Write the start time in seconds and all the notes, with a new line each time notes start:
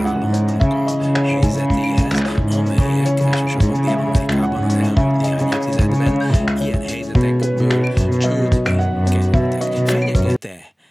Already playing: C#2 C#3 E3 G#3 B3 C#4 G#4
0.05 E4 F#5, cabasa
0.20 G#2
0.28 C#5
0.33 C#4 C#5, open hi-hat, cabasa
0.48 cabasa
0.60 C#3 E5, kick, cabasa
0.86 E4 D#5 C#6, open hi-hat, cabasa
1.02 C#3, cabasa
1.14 G#4 C#5, finger snap, cabasa
1.29 claves
1.42 G#2 E4 G#5, kick, open hi-hat, cabasa
1.57 C#3, cabasa
1.70 G#3, kick, cabasa
1.84 claves
1.97 G#4, kick, open hi-hat, cabasa
2.11 C#2, finger snap, cabasa
2.14 finger snap
2.18 finger snap
2.21 finger snap
2.25 E4 C#5, finger snap, cabasa
2.28 finger snap
2.31 finger snap
2.35 G#2, finger snap, kick
2.52 C#4, open hi-hat, cabasa
2.66 cabasa
2.78 C#3 C#6, kick, cabasa
3.05 E4 C#5, open hi-hat, cabasa
3.20 C#3, cabasa
3.33 G#4 G#5, finger snap, cabasa
3.47 claves
3.60 G#2 E4, kick, open hi-hat, cabasa
3.75 C#3, cabasa
3.87 G#3 E5, cabasa
4.15 G#4 C#5, kick, open hi-hat, cabasa
4.29 C#2, finger snap, cabasa
4.42 E4 F#5, cabasa
4.57 G#2
4.70 C#4 C#6, open hi-hat, cabasa
4.85 cabasa
4.96 C#3 E5, kick, cabasa
5.24 E4 D#5 G#5, open hi-hat, cabasa
5.38 C#3, cabasa
5.51 G#4 C#5, finger snap, cabasa
5.72 open hi-hat
5.79 G#2 E4, kick, cabasa
5.93 C#3, cabasa
6.06 G#3 C#5, kick, cabasa
6.20 claves
6.33 C#2 G#4 E5, kick, open hi-hat, cabasa
6.48 finger snap, cabasa
6.60 E4 C#5, cabasa
6.74 kick
6.88 C#4, open hi-hat, cabasa
7.03 cabasa
7.15 B2 D#3 C#5, kick, cabasa
7.41 C#4 B4, open hi-hat, cabasa
7.57 B2, cabasa
7.70 B3 F#4 C#6, finger snap, cabasa
7.75 F#4
7.84 claves
7.97 F#2 C#4, kick, open hi-hat, cabasa
8.11 B2, cabasa
8.24 F#3 B4 D#5, cabasa
8.52 F#4, kick, open hi-hat, cabasa
8.65 F#2, finger snap, cabasa, claves
8.79 C#4 F#5, cabasa
8.93 F#2
9.06 B3 C#5, open hi-hat, cabasa
9.22 cabasa
9.34 B2 E5, kick, cabasa
9.61 C#4 D#5 C#6, open hi-hat, cabasa
9.74 B2, cabasa
9.88 F#4 C#5, finger snap, cabasa
10.02 claves
10.15 F#2 C#4 B4, kick, open hi-hat, cabasa
10.29 B2, cabasa